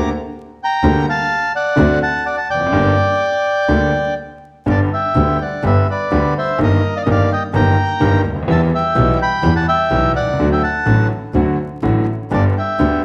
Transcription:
0.63 bandoneon G5 A#5
0.83 double bass D2, grand piano D2 D3 G3 A#3 G4
1.09 bandoneon F5 A5
1.56 bandoneon D5 F#5
1.76 grand piano D2 D3 A3 C4 F#4, double bass D2
2.02 bandoneon F#5 A5
2.26 bandoneon D5 F#5
2.37 bandoneon F#5 A5
2.50 double bass F1, bandoneon D5 G5
2.55 grand piano E2
2.60 grand piano F2
2.66 grand piano F#2
2.72 grand piano G1 G2 D3 G3 A#3 G4, double bass G1
3.68 grand piano D2 D3 G3 A#3 G4, double bass D2
4.66 grand piano G1 G2 D3 G3 B3 G4, double bass G1, bandoneon D5
4.71 bandoneon A5
4.93 bandoneon E5 G5
5.15 double bass D2, grand piano D2 D3 G3 B3 G4
5.41 bandoneon D5 F#5
5.63 grand piano G1 G2 D3 G3 B3 G4, double bass G1, bandoneon B4 E5
5.90 bandoneon B4 D5
6.11 double bass D2, grand piano D2 D3 G3 B3 G4
6.38 bandoneon C5 E5
6.58 grand piano G1 G2 D#3 G3 A#3 G4, double bass G1
6.63 bandoneon A#4 D#5
6.96 bandoneon D5 F5
7.03 grand piano G1 D#3 G3 A#3 G4, bandoneon D#5
7.07 double bass G1, grand piano G2, bandoneon D5
7.11 bandoneon F5
7.33 bandoneon D#5 G5
7.53 grand piano G1 G2 D#3 G3 A#3 G4, double bass G1, bandoneon G5 A#5
8.00 grand piano G1 G2 D#3 G3 A#3 G4, double bass G1
8.25 double bass D2
8.30 grand piano C#2
8.36 grand piano D2
8.43 grand piano D#2
8.48 grand piano E2 E3 G3 B3 G4, double bass E2, bandoneon E5 A5
8.75 bandoneon E5 G5
8.95 double bass B1, grand piano B1 B2 E3 G3 B3 G4
9.22 bandoneon G5 B5
9.43 double bass E2, grand piano E2 E3 G3 B3 G4
9.56 bandoneon F#5 A5
9.68 bandoneon E5 G5
9.90 double bass B1, grand piano B1 B2 E3 G3 B3 G4
10.14 double bass C2, bandoneon D5 F#5
10.21 grand piano B1
10.27 grand piano C2
10.33 grand piano C#2
10.38 double bass D2, grand piano D2 D3 F#3 A3 F#4
10.52 bandoneon E5 G5
10.63 bandoneon F#5 A5
10.86 grand piano A1 A2 D3 F#3 A3 F#4, double bass A1
11.34 double bass D2, grand piano D2 D3 F#3 A3 F#4
11.82 double bass A1, grand piano A1 A2 D3 F#3 A3 F#4
12.31 double bass G1, grand piano G1 G2 D3 G3 B3 G4, bandoneon D5 A5
12.58 bandoneon E5 G5
12.79 grand piano D2 D3 G3 B3 G4, double bass D2

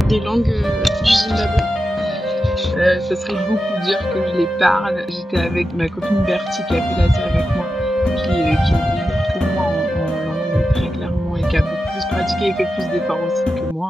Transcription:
Already playing: hurdy-gurdy C3 G3, harp C5 D5
0.40 frame drum
0.62 fiddle D5, recorder D5, harp D5, frame drum
0.83 fiddle D#5, recorder D#5, harp D#5
1.07 fiddle G5, recorder G5, harp G5
1.30 harp F5, recorder F5, fiddle F5, frame drum
1.75 fiddle D#5, harp D#5, recorder D#5, frame drum
1.97 frame drum
2.10 recorder D5
2.20 harp C5, fiddle C5, recorder C5
2.32 harp C5
2.48 harp C5
2.64 frame drum
3.10 frame drum
3.32 harp D5, fiddle D5, recorder D5, frame drum
3.56 harp D#5, recorder D#5, fiddle D#5
3.76 harp G5, recorder G5
3.89 harp D5, fiddle D5, recorder D5
4.00 harp C5, fiddle C5, recorder C5, frame drum
4.12 recorder A#4 C5, harp C5, fiddle C5
4.22 frame drum
4.68 frame drum
4.91 frame drum
5.35 hurdy-gurdy C3 G3, riq, frame drum
5.80 frame drum
6.01 recorder D5, fiddle D5, harp D5, riq, frame drum
6.23 recorder D#5, harp D#5, fiddle D#5
6.40 harp D#5
6.46 recorder G5, fiddle G5
6.56 harp D#5
6.70 harp F5, fiddle F5, recorder F5, riq, frame drum
6.92 harp F5
7.07 recorder F5
7.13 recorder D#5, harp D#5, fiddle D#5, frame drum
7.37 riq, frame drum
7.48 harp D5, recorder D5
7.60 harp C5, fiddle C5, recorder C5
8.04 harp D#5, fiddle D#5, recorder D#5, riq, frame drum
8.29 recorder F5, harp F5, fiddle F5
8.51 recorder G5, fiddle G5, harp G5, frame drum
8.73 recorder F5, fiddle F5, harp F5, riq, frame drum
8.96 recorder D#5, fiddle D#5, harp D#5
9.02 recorder F5
9.10 recorder D#5, fiddle D#5, harp D#5
9.41 recorder D5, harp D5, fiddle D5, riq, frame drum
9.85 harp C5, fiddle C5, recorder C5, frame drum
10.08 harp D#5, fiddle D#5, recorder D#5, riq, frame drum
10.30 fiddle D5, harp D5
10.34 recorder D5, fiddle D#5
10.42 fiddle D5
10.53 fiddle C5, harp C5, recorder C5, riq, frame drum
10.75 hurdy-gurdy C3 G3, riq, frame drum
11.21 frame drum
11.43 recorder D5, fiddle D5, harp D5, riq, frame drum
11.65 harp D#5, fiddle D#5, recorder D#5
11.87 fiddle G5, recorder G5, harp G5
12.11 recorder F5, harp F5, fiddle F5, riq, frame drum
12.33 fiddle F5
12.55 harp D#5, recorder D#5, fiddle D#5, frame drum
12.79 riq, frame drum
12.87 fiddle D5 D#5, recorder D5
13.00 recorder C5, fiddle C5, harp C5
13.26 harp C5
13.46 riq, frame drum

